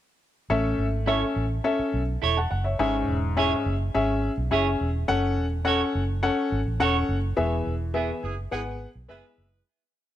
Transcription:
0.50 A1 A3 C#4 A4 E5
0.78 G#1
1.06 C#4 E4 A4 C#5 E5
1.36 A1
1.64 C#4 A4 E5
1.79 muted fingered electric bass stroke
1.94 B1
2.22 E1 E4 A4 C#5
2.37 F#5 A5
2.51 F#1 F#5
2.64 C#5 E5
2.79 G#1 G#2 C#4 G#4 E5
3.08 E1
3.37 C#4 E4 G#4 C#5 E5
3.66 F#1
3.94 G#1 C#4 G#4 E5
4.38 B1
4.51 F#1 C#4 E4 G#4 C#5 E5
4.81 E1
5.08 F#1 C#4 A4 F#5
5.38 E1
5.65 C#4 F#4 A4 C#5 F#5
5.95 F#1
6.23 C#4 A4 F#5
6.52 G#1
6.67 A1
6.80 E1 C#4 F#4 A4 C#5 F#5
7.09 F#1
7.37 E1 E3 B3 G#4 E5
7.67 E1
7.94 B3 E4 G#4 E5
8.23 F#1 E3 B3 G#4
8.51 G#1 E3 B3 G#4 F#5
8.95 B1
9.09 F#1 G#3 B3 E4 G#4 B4 E5
9.38 F#1

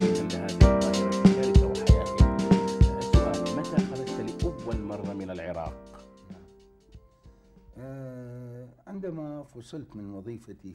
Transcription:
Already playing: F3 A3 C4 D4 A4 A5
0.15 closed hi-hat
0.30 closed hi-hat
0.49 closed hi-hat
0.60 G3 A#3 C4 E4 A#4 D5 D6, kick, closed hi-hat
0.81 closed hi-hat
0.92 C5 C6, closed hi-hat
1.12 closed hi-hat
1.25 G4 G5, snare
1.43 closed hi-hat
1.54 kick, closed hi-hat
1.75 A4 A5, closed hi-hat
1.87 C5 C6, kick, closed hi-hat
2.06 closed hi-hat
2.18 G3 A#3 C4 E4 A#4, kick, closed hi-hat
2.38 A#4 A#5, snare, closed hi-hat
2.51 snare
2.68 closed hi-hat
2.81 kick, closed hi-hat
3.01 closed hi-hat
3.13 F3 A3 C4 D4 A4 D5 D6, kick, closed hi-hat
3.34 closed hi-hat
3.43 C5 C6, closed hi-hat
3.64 closed hi-hat
3.76 G4 G5, snare
3.95 closed hi-hat
4.06 F3 A3 C4 D4 A4, closed hi-hat
4.26 A4 A5, closed hi-hat
4.39 C5 C6, kick, closed hi-hat
4.59 snare, closed hi-hat
4.69 F3 A3 C4 D4 A4, kick, closed hi-hat
4.88 A4 A5, closed hi-hat
5.04 snare
5.20 closed hi-hat
5.35 closed hi-hat
5.54 closed hi-hat
5.66 G3 A#3 C4 E4 A#4 D5 D6, kick, closed hi-hat
5.86 closed hi-hat
5.97 C5 C6, closed hi-hat
6.17 closed hi-hat
6.30 G4 G5, snare
6.48 closed hi-hat
6.60 closed hi-hat
6.80 A4 A5, closed hi-hat
6.92 C5, kick, closed hi-hat
6.96 C6
7.11 closed hi-hat
7.23 G3 A#3 C4 E4 A#4, kick, closed hi-hat
7.43 A#4 A#5, snare, closed hi-hat
7.56 snare
7.73 kick, closed hi-hat
7.86 kick, closed hi-hat
8.07 closed hi-hat

